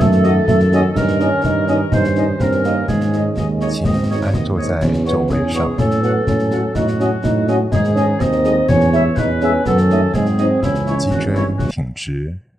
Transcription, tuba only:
0, 0, Header, 1, 2, 480
1, 0, Start_track
1, 0, Key_signature, 4, "minor"
1, 0, Tempo, 483092
1, 956, Time_signature, 2, 2, 24, 8
1, 11634, End_track
2, 0, Start_track
2, 0, Title_t, "Tuba"
2, 0, Program_c, 0, 58
2, 0, Note_on_c, 0, 42, 76
2, 389, Note_off_c, 0, 42, 0
2, 473, Note_on_c, 0, 42, 73
2, 874, Note_off_c, 0, 42, 0
2, 949, Note_on_c, 0, 43, 70
2, 1352, Note_off_c, 0, 43, 0
2, 1428, Note_on_c, 0, 43, 61
2, 1832, Note_off_c, 0, 43, 0
2, 1914, Note_on_c, 0, 43, 66
2, 2315, Note_off_c, 0, 43, 0
2, 2389, Note_on_c, 0, 43, 55
2, 2793, Note_off_c, 0, 43, 0
2, 2870, Note_on_c, 0, 44, 59
2, 3273, Note_off_c, 0, 44, 0
2, 3349, Note_on_c, 0, 39, 53
2, 3700, Note_off_c, 0, 39, 0
2, 3821, Note_on_c, 0, 44, 57
2, 4229, Note_off_c, 0, 44, 0
2, 4309, Note_on_c, 0, 39, 50
2, 4713, Note_off_c, 0, 39, 0
2, 4784, Note_on_c, 0, 40, 59
2, 5190, Note_off_c, 0, 40, 0
2, 5265, Note_on_c, 0, 40, 54
2, 5671, Note_off_c, 0, 40, 0
2, 5754, Note_on_c, 0, 45, 61
2, 6156, Note_off_c, 0, 45, 0
2, 6232, Note_on_c, 0, 45, 49
2, 6634, Note_off_c, 0, 45, 0
2, 6708, Note_on_c, 0, 45, 55
2, 7112, Note_off_c, 0, 45, 0
2, 7196, Note_on_c, 0, 45, 59
2, 7596, Note_off_c, 0, 45, 0
2, 7678, Note_on_c, 0, 44, 68
2, 8077, Note_off_c, 0, 44, 0
2, 8152, Note_on_c, 0, 39, 65
2, 8554, Note_off_c, 0, 39, 0
2, 8636, Note_on_c, 0, 40, 77
2, 9035, Note_off_c, 0, 40, 0
2, 9115, Note_on_c, 0, 40, 67
2, 9515, Note_off_c, 0, 40, 0
2, 9601, Note_on_c, 0, 42, 73
2, 9998, Note_off_c, 0, 42, 0
2, 10077, Note_on_c, 0, 44, 66
2, 10476, Note_off_c, 0, 44, 0
2, 10556, Note_on_c, 0, 37, 56
2, 10955, Note_off_c, 0, 37, 0
2, 11035, Note_on_c, 0, 32, 52
2, 11434, Note_off_c, 0, 32, 0
2, 11517, Note_on_c, 0, 37, 55
2, 11634, Note_off_c, 0, 37, 0
2, 11634, End_track
0, 0, End_of_file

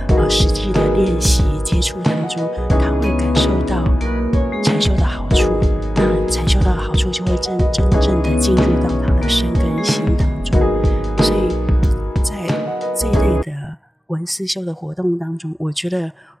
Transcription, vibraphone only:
0, 0, Header, 1, 2, 480
1, 0, Start_track
1, 0, Tempo, 652174
1, 69, Time_signature, 4, 2, 24, 8
1, 9884, End_track
2, 0, Start_track
2, 0, Title_t, "Vibraphone"
2, 0, Program_c, 0, 11
2, 2237, Note_on_c, 0, 59, 84
2, 2244, Note_on_c, 0, 71, 64
2, 2924, Note_off_c, 0, 59, 0
2, 2927, Note_off_c, 0, 71, 0
2, 2950, Note_on_c, 0, 58, 74
2, 2955, Note_on_c, 0, 70, 65
2, 3307, Note_off_c, 0, 58, 0
2, 3309, Note_off_c, 0, 70, 0
2, 3330, Note_on_c, 0, 56, 75
2, 3336, Note_on_c, 0, 68, 61
2, 3546, Note_off_c, 0, 56, 0
2, 3549, Note_off_c, 0, 68, 0
2, 6066, Note_on_c, 0, 59, 79
2, 6072, Note_on_c, 0, 71, 61
2, 6758, Note_off_c, 0, 59, 0
2, 6761, Note_off_c, 0, 71, 0
2, 6782, Note_on_c, 0, 58, 76
2, 6787, Note_on_c, 0, 70, 60
2, 7142, Note_off_c, 0, 58, 0
2, 7145, Note_off_c, 0, 70, 0
2, 7196, Note_on_c, 0, 56, 73
2, 7202, Note_on_c, 0, 68, 64
2, 7400, Note_off_c, 0, 56, 0
2, 7403, Note_off_c, 0, 68, 0
2, 9884, End_track
0, 0, End_of_file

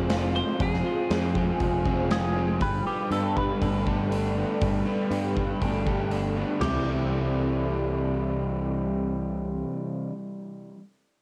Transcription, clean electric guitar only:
0, 0, Header, 1, 2, 480
1, 0, Start_track
1, 0, Key_signature, 0, "major"
1, 0, Tempo, 500417
1, 574, Time_signature, 4, 2, 24, 8
1, 10754, End_track
2, 0, Start_track
2, 0, Title_t, "Clean electric guitar"
2, 0, Program_c, 0, 27
2, 0, Note_on_c, 0, 74, 96
2, 342, Note_off_c, 0, 74, 0
2, 346, Note_on_c, 0, 72, 82
2, 587, Note_off_c, 0, 72, 0
2, 593, Note_on_c, 0, 68, 79
2, 2019, Note_off_c, 0, 68, 0
2, 2031, Note_on_c, 0, 68, 85
2, 2510, Note_off_c, 0, 68, 0
2, 2514, Note_on_c, 0, 71, 87
2, 2746, Note_off_c, 0, 71, 0
2, 2750, Note_on_c, 0, 67, 75
2, 2989, Note_off_c, 0, 67, 0
2, 2992, Note_on_c, 0, 69, 75
2, 3233, Note_off_c, 0, 69, 0
2, 3239, Note_on_c, 0, 71, 72
2, 5834, Note_off_c, 0, 71, 0
2, 6341, Note_on_c, 0, 67, 72
2, 9243, Note_off_c, 0, 67, 0
2, 10754, End_track
0, 0, End_of_file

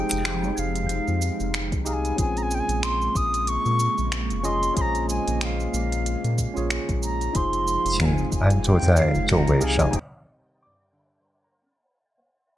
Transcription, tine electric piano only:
0, 0, Header, 1, 2, 480
1, 0, Start_track
1, 0, Key_signature, -4, "minor"
1, 0, Tempo, 645161
1, 1625, Time_signature, 4, 2, 24, 8
1, 7436, End_track
2, 0, Start_track
2, 0, Title_t, "Tine electric piano"
2, 0, Program_c, 0, 4
2, 0, Control_c, 0, 64, 127
2, 0, Note_on_c, 0, 63, 85
2, 0, Note_on_c, 0, 67, 78
2, 0, Note_on_c, 0, 68, 84
2, 0, Note_on_c, 0, 72, 89
2, 0, Note_on_c, 0, 77, 95
2, 1352, Note_off_c, 0, 63, 0
2, 1358, Note_off_c, 0, 67, 0
2, 1364, Note_off_c, 0, 68, 0
2, 1369, Note_off_c, 0, 72, 0
2, 1374, Note_on_c, 0, 63, 91
2, 1378, Note_on_c, 0, 67, 81
2, 1387, Note_on_c, 0, 68, 82
2, 1391, Note_off_c, 0, 77, 0
2, 1391, Note_on_c, 0, 77, 92
2, 1594, Note_off_c, 0, 63, 0
2, 1597, Note_off_c, 0, 67, 0
2, 1601, Note_off_c, 0, 68, 0
2, 1603, Note_off_c, 0, 77, 0
2, 1609, Note_on_c, 0, 61, 87
2, 1617, Note_on_c, 0, 65, 76
2, 1628, Note_on_c, 0, 68, 78
2, 1635, Control_c, 0, 64, 0
2, 1638, Note_on_c, 0, 60, 95
2, 1775, Control_c, 0, 64, 127
2, 3272, Note_off_c, 0, 61, 0
2, 3276, Note_off_c, 0, 65, 0
2, 3282, Note_off_c, 0, 68, 0
2, 3287, Note_off_c, 0, 60, 0
2, 3297, Note_on_c, 0, 61, 93
2, 3302, Note_on_c, 0, 65, 84
2, 3308, Note_on_c, 0, 68, 84
2, 3311, Note_on_c, 0, 75, 99
2, 3516, Note_off_c, 0, 61, 0
2, 3518, Note_off_c, 0, 65, 0
2, 3522, Note_off_c, 0, 68, 0
2, 3523, Note_off_c, 0, 75, 0
2, 3525, Note_on_c, 0, 61, 88
2, 3536, Note_on_c, 0, 65, 80
2, 3548, Note_on_c, 0, 68, 73
2, 3557, Note_on_c, 0, 72, 95
2, 4844, Note_off_c, 0, 61, 0
2, 4850, Note_off_c, 0, 65, 0
2, 4855, Note_off_c, 0, 68, 0
2, 4860, Note_off_c, 0, 72, 0
2, 4864, Note_on_c, 0, 61, 85
2, 4875, Note_on_c, 0, 65, 79
2, 4885, Note_on_c, 0, 68, 78
2, 4895, Note_on_c, 0, 73, 94
2, 5431, Note_off_c, 0, 61, 0
2, 5437, Note_off_c, 0, 65, 0
2, 5442, Note_off_c, 0, 68, 0
2, 5447, Note_off_c, 0, 73, 0
2, 5454, Note_on_c, 0, 63, 83
2, 5465, Note_on_c, 0, 65, 77
2, 5474, Note_on_c, 0, 68, 78
2, 5475, Control_c, 0, 64, 0
2, 5483, Note_on_c, 0, 72, 96
2, 5599, Control_c, 0, 64, 127
2, 7115, Note_off_c, 0, 63, 0
2, 7120, Note_off_c, 0, 65, 0
2, 7124, Note_off_c, 0, 68, 0
2, 7129, Note_off_c, 0, 72, 0
2, 7138, Note_on_c, 0, 63, 87
2, 7143, Note_on_c, 0, 67, 85
2, 7146, Note_on_c, 0, 68, 80
2, 7155, Note_on_c, 0, 77, 102
2, 7356, Note_off_c, 0, 63, 0
2, 7359, Note_off_c, 0, 67, 0
2, 7360, Note_off_c, 0, 68, 0
2, 7365, Note_off_c, 0, 77, 0
2, 7370, Note_on_c, 0, 63, 89
2, 7380, Note_on_c, 0, 67, 79
2, 7390, Note_on_c, 0, 68, 78
2, 7399, Note_on_c, 0, 72, 90
2, 7436, Note_off_c, 0, 63, 0
2, 7436, Note_off_c, 0, 67, 0
2, 7436, Note_off_c, 0, 68, 0
2, 7436, Note_off_c, 0, 72, 0
2, 7436, End_track
0, 0, End_of_file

